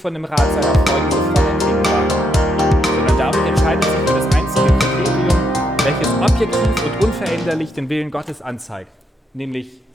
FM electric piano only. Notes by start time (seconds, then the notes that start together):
0.38 G3 D#4 F4 A#4
0.62 G3 D#4 F4 C5
0.87 G3 D#4 F4 A#4
1.11 G3 D#4 F4 C5
1.36 G3 D#4 F4 A#4
1.60 G3 D#4 F4 A#4
1.84 G3 D#4 F4 G4
2.09 G3 D#4 F4 C5
2.34 G3 D#4 F4 A#4
2.58 G3 D#4 F4 G4
2.83 G3 D#4 F4 C5
3.07 G3 D#4 F4 A#4 D#5
3.32 G3 D#4 F4 C5 F5
3.56 G3 D#4 F4 A#4 G5
3.81 G3 D#4 F4 A#4 A#5
4.06 G3 C4 D#4 C5 C6
4.56 G3 C4 D#4 C5
4.80 G3 C4 D#4 C5
5.04 G3 C4 D#4 F4
5.29 G3 C4 D#4 C5
5.54 G5 C6
5.79 D5 G5
6.03 A#3 C4 F4 C5
6.52 A#3 C4 F4 C5
6.77 A#3 C4 F4 D5
7.02 A#3 C4 F4 C5
7.25 A#3 C4 F4 A#4
7.50 A#3 C4 F4 G4 G#5
7.76 F5 A#5
8.00 C5 F5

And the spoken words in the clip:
von dem Rat seiner Freunde, so fromm er klingen mag, sondern David entscheidet sich für das einzige Kriterium, welches objektiv und unveränderlich den Willen Gottes anzeigt, nämlich